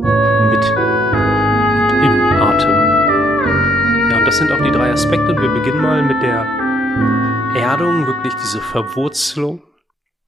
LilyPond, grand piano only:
\new Staff \with { instrumentName = "Grand piano" } { \time 6/8 \key a \mixolydian \tempo 4. = 50 a,,8 a8 <e' fis'>8 gis,,8 ais8 <bis eis'>8 | g,,8 a8 <d' g'>8 fis,,8 ais8 <dis' gis'>8 | d,8 a,8 a8 c'8 e'8 c'8 | <a,, a c' e'>2. | }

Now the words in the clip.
mit und im Atem. Ja, und das sind auch die drei Aspekte und wir beginnen mal mit der Erdung, wirklich diese Verwurzelung.